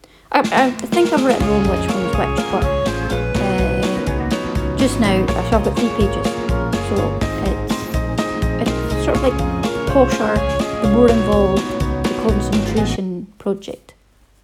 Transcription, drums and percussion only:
0.44 snare
0.56 snare
0.92 snare
1.05 snare
1.17 snare
1.29 snare
1.40 kick, snare, crash
1.64 kick, closed hi-hat
1.76 closed hi-hat
1.89 snare, closed hi-hat
2.13 kick, closed hi-hat
2.37 snare, closed hi-hat
2.62 kick, closed hi-hat
2.86 snare, closed hi-hat
3.10 closed hi-hat
3.35 kick, snare, closed hi-hat
3.58 kick, closed hi-hat
3.83 snare, closed hi-hat
4.06 kick, closed hi-hat
4.31 snare, closed hi-hat
4.55 kick, closed hi-hat
4.79 snare, closed hi-hat
4.93 closed hi-hat
5.04 closed hi-hat
5.28 kick, snare, closed hi-hat
5.52 kick, closed hi-hat
5.64 closed hi-hat
5.77 snare, closed hi-hat
6.00 kick, closed hi-hat
6.24 snare, closed hi-hat
6.49 kick, closed hi-hat
6.73 snare, closed hi-hat
6.96 closed hi-hat
7.21 kick, snare, closed hi-hat
7.45 kick, closed hi-hat
7.70 snare, closed hi-hat
7.94 kick, closed hi-hat
8.18 snare, closed hi-hat
8.42 kick, closed hi-hat
8.66 snare, closed hi-hat
8.90 closed hi-hat
9.15 kick, snare, closed hi-hat
9.39 kick, closed hi-hat
9.63 snare, closed hi-hat
9.87 kick, closed hi-hat
10.11 snare, closed hi-hat
10.36 kick, closed hi-hat
10.48 snare
10.59 snare, closed hi-hat
10.84 closed hi-hat
11.08 kick, snare, closed hi-hat
11.32 kick, closed hi-hat
11.56 snare, closed hi-hat
11.80 kick, closed hi-hat
12.04 snare, closed hi-hat
12.29 kick, closed hi-hat
12.52 snare, closed hi-hat
12.66 closed hi-hat
12.77 closed hi-hat

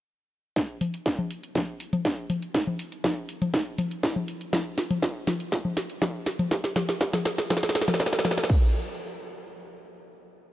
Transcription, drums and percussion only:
0.56 kick, snare, closed hi-hat
0.81 open hi-hat, low conga
0.94 open hi-hat
1.06 kick, snare, closed hi-hat
1.19 low conga
1.31 open hi-hat
1.43 closed hi-hat
1.55 kick, snare, closed hi-hat, low conga
1.80 open hi-hat
1.93 closed hi-hat, low conga
2.05 kick, snare, closed hi-hat
2.30 open hi-hat, low conga
2.42 closed hi-hat
2.54 kick, snare, closed hi-hat
2.67 low conga
2.79 open hi-hat
2.92 closed hi-hat
3.04 kick, snare, closed hi-hat, low conga
3.29 open hi-hat
3.42 closed hi-hat, low conga
3.54 kick, snare, closed hi-hat
3.78 open hi-hat, low conga
3.91 closed hi-hat
4.03 kick, snare, closed hi-hat
4.16 low conga
4.28 open hi-hat
4.41 closed hi-hat
4.53 kick, snare, closed hi-hat, low conga
4.78 snare, open hi-hat
4.91 open hi-hat, low conga
5.02 kick, snare, closed hi-hat
5.27 snare, open hi-hat, low conga
5.40 closed hi-hat
5.52 kick, snare, closed hi-hat
5.65 low conga
5.77 snare, open hi-hat
5.90 closed hi-hat
6.02 kick, snare, closed hi-hat, low conga
6.26 snare, open hi-hat
6.39 closed hi-hat, low conga
6.51 kick, snare, closed hi-hat
6.64 snare
6.76 snare, open hi-hat, low conga
6.89 snare, open hi-hat
7.01 kick, snare, closed hi-hat
7.13 snare, low conga
7.25 snare, open hi-hat
7.38 snare, closed hi-hat
7.50 kick, snare, closed hi-hat, low conga
7.57 snare
7.63 snare
7.69 snare
7.75 snare, open hi-hat
7.81 snare
7.88 snare, closed hi-hat, low conga
7.94 snare
8.00 kick, snare, closed hi-hat
8.06 snare
8.13 snare
8.19 snare
8.25 snare, open hi-hat, low conga
8.31 snare
8.38 snare, closed hi-hat
8.44 snare
8.49 kick, crash

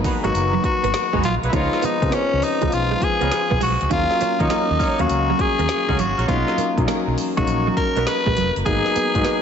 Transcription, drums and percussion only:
0.04 kick, open hi-hat, tambourine
0.24 closed hi-hat
0.35 closed hi-hat, tambourine
0.64 kick, closed hi-hat
0.84 closed hi-hat
0.94 snare, closed hi-hat, tambourine
1.13 kick
1.23 closed hi-hat, tambourine
1.43 closed hi-hat
1.53 kick, closed hi-hat, tambourine
1.73 snare
1.82 closed hi-hat, tambourine
2.02 kick, closed hi-hat
2.12 snare, closed hi-hat, tambourine
2.42 open hi-hat, tambourine
2.62 kick, closed hi-hat
2.72 closed hi-hat, tambourine
3.02 kick, closed hi-hat
3.21 closed hi-hat
3.32 snare, closed hi-hat, tambourine
3.51 kick
3.61 open hi-hat, tambourine
3.81 closed hi-hat
3.91 kick, closed hi-hat, tambourine
4.11 snare
4.21 closed hi-hat, tambourine
4.40 kick, closed hi-hat
4.50 snare, closed hi-hat, tambourine
4.80 kick, open hi-hat, tambourine
4.99 closed hi-hat
5.09 closed hi-hat, tambourine
5.39 kick, closed hi-hat
5.59 closed hi-hat
5.69 snare, closed hi-hat, tambourine
5.89 kick
5.99 closed hi-hat, tambourine
6.19 closed hi-hat
6.28 kick, closed hi-hat, tambourine
6.48 snare
6.58 closed hi-hat, tambourine
6.78 kick, closed hi-hat
6.88 snare, closed hi-hat, tambourine
7.18 open hi-hat, tambourine
7.37 kick, closed hi-hat
7.47 closed hi-hat, tambourine
7.77 kick, closed hi-hat
7.96 closed hi-hat
8.07 snare, closed hi-hat, tambourine
8.26 kick
8.36 closed hi-hat, tambourine
8.56 closed hi-hat
8.66 kick, closed hi-hat, tambourine
8.86 snare
8.96 closed hi-hat, tambourine
9.15 kick, closed hi-hat
9.25 snare, closed hi-hat, tambourine

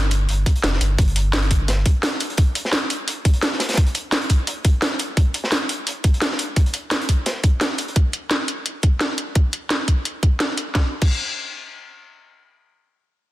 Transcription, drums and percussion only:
0.11 closed hi-hat
0.29 closed hi-hat
0.46 kick, closed hi-hat
0.56 closed hi-hat
0.63 snare, closed hi-hat
0.73 snare
0.81 closed hi-hat
0.98 kick, closed hi-hat
1.08 closed hi-hat
1.16 closed hi-hat
1.33 snare, closed hi-hat
1.42 closed hi-hat
1.51 kick, closed hi-hat
1.68 snare, closed hi-hat
1.86 kick, closed hi-hat
2.03 snare, closed hi-hat
2.20 closed hi-hat
2.30 closed hi-hat
2.37 kick, closed hi-hat
2.55 closed hi-hat
2.65 snare
2.72 snare, closed hi-hat
2.90 closed hi-hat
3.08 closed hi-hat
3.25 kick, closed hi-hat
3.33 closed hi-hat
3.42 snare, closed hi-hat
3.52 snare
3.60 snare, closed hi-hat
3.69 snare, closed hi-hat
3.73 snare, closed hi-hat
3.77 kick, closed hi-hat
3.86 closed hi-hat
3.95 closed hi-hat
4.12 snare, closed hi-hat
4.21 closed hi-hat
4.29 kick, closed hi-hat
4.47 closed hi-hat
4.65 kick, closed hi-hat
4.82 snare, closed hi-hat
4.99 closed hi-hat
5.17 kick, closed hi-hat
5.34 closed hi-hat
5.44 snare
5.51 snare, closed hi-hat
5.69 closed hi-hat
5.87 closed hi-hat
6.04 kick, closed hi-hat
6.14 closed hi-hat
6.22 snare, closed hi-hat
6.31 snare
6.39 closed hi-hat
6.56 kick, closed hi-hat
6.66 closed hi-hat
6.73 closed hi-hat
6.91 snare, closed hi-hat
7.01 closed hi-hat
7.09 kick, closed hi-hat
7.26 snare, closed hi-hat
7.43 kick, closed hi-hat
7.61 snare, closed hi-hat
7.78 closed hi-hat
7.88 closed hi-hat
7.96 kick, closed hi-hat
8.13 closed hi-hat
8.31 snare, closed hi-hat
8.48 closed hi-hat
8.66 closed hi-hat
8.83 kick, closed hi-hat
9.01 snare, closed hi-hat
9.18 closed hi-hat
9.35 kick, closed hi-hat
9.53 closed hi-hat
9.70 snare, closed hi-hat
9.88 kick, closed hi-hat
10.05 closed hi-hat
10.23 kick, closed hi-hat
10.40 snare, closed hi-hat
10.58 closed hi-hat
10.75 kick, snare
11.02 kick, crash

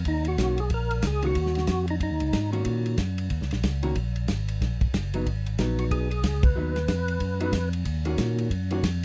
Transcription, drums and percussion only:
0.05 kick, ride
0.25 ride
0.38 kick, snare, hi-hat pedal, ride
0.58 ride
0.70 kick, ride
0.91 ride
1.02 kick, snare, hi-hat pedal, ride
1.22 ride
1.35 kick, ride
1.46 snare
1.55 snare, ride
1.67 kick, snare, hi-hat pedal, ride
1.88 ride
2.00 kick, ride
2.20 ride
2.33 kick, snare, hi-hat pedal, ride
2.53 ride
2.65 kick, ride
2.86 ride
2.98 kick, snare, hi-hat pedal, ride
3.18 ride
3.30 kick, ride
3.42 snare
3.51 snare, ride
3.63 kick, snare, hi-hat pedal, ride
3.83 ride
3.95 kick, ride
4.16 ride
4.28 kick, snare, hi-hat pedal, ride
4.48 ride
4.61 kick, snare, ride
4.81 kick, ride
4.94 kick, snare, hi-hat pedal, ride
5.14 ride
5.26 kick, ride
5.46 ride
5.58 kick, snare, hi-hat pedal, ride
5.79 ride
5.91 kick, ride
6.11 ride
6.23 kick, snare, hi-hat pedal, ride
6.43 kick, ride
6.76 snare, ride
6.88 kick, snare, hi-hat pedal, ride
7.08 ride
7.20 kick, ride
7.40 ride
7.53 kick, snare, hi-hat pedal, ride
7.73 ride
7.85 kick, ride
8.05 ride
8.18 kick, snare, hi-hat pedal, ride
8.38 ride
8.50 kick, ride
8.71 ride
8.83 kick, snare, hi-hat pedal, ride

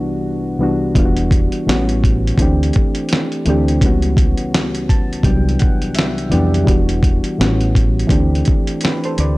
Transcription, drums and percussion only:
0.95 kick, closed hi-hat
1.17 closed hi-hat
1.31 kick, closed hi-hat
1.52 closed hi-hat
1.69 snare, closed hi-hat
1.89 closed hi-hat
2.04 kick, closed hi-hat
2.27 closed hi-hat
2.38 kick, closed hi-hat
2.63 closed hi-hat
2.73 kick, closed hi-hat
2.95 closed hi-hat
3.09 closed hi-hat
3.13 snare
3.32 closed hi-hat
3.46 closed hi-hat
3.68 closed hi-hat
3.81 kick, closed hi-hat
4.02 closed hi-hat
4.17 kick, closed hi-hat
4.37 closed hi-hat
4.54 snare, closed hi-hat
4.75 closed hi-hat
4.89 kick, closed hi-hat
5.13 closed hi-hat
5.23 kick, closed hi-hat
5.49 closed hi-hat
5.59 kick, closed hi-hat
5.82 closed hi-hat
5.95 closed hi-hat
5.99 snare
6.18 closed hi-hat
6.32 closed hi-hat
6.54 closed hi-hat
6.67 kick, closed hi-hat
6.89 closed hi-hat
7.03 kick, closed hi-hat
7.24 closed hi-hat
7.41 snare, closed hi-hat
7.61 closed hi-hat
7.75 kick, closed hi-hat
7.99 closed hi-hat
8.09 kick, closed hi-hat
8.35 closed hi-hat
8.45 kick, closed hi-hat
8.67 closed hi-hat
8.81 closed hi-hat
8.85 snare
9.04 closed hi-hat
9.18 closed hi-hat

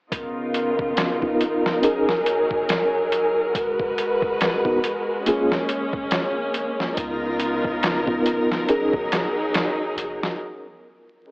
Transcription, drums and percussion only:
0.12 kick, closed hi-hat
0.54 closed hi-hat
0.79 kick
0.97 snare, closed hi-hat
1.22 kick
1.41 closed hi-hat
1.66 snare
1.83 closed hi-hat
2.09 snare
2.26 closed hi-hat
2.51 kick
2.69 snare, closed hi-hat
3.12 closed hi-hat
3.55 kick, closed hi-hat
3.80 kick
3.98 closed hi-hat
4.22 kick
4.41 snare, closed hi-hat
4.65 kick
4.84 closed hi-hat
5.26 closed hi-hat
5.52 snare
5.69 closed hi-hat
5.93 kick
6.11 snare, closed hi-hat
6.54 closed hi-hat
6.80 snare
6.97 kick, closed hi-hat
7.40 closed hi-hat
7.64 kick
7.83 snare, closed hi-hat
8.07 kick
8.26 closed hi-hat
8.52 snare
8.69 closed hi-hat
8.93 kick
9.12 snare, closed hi-hat
9.54 snare, closed hi-hat
9.98 closed hi-hat
10.23 snare

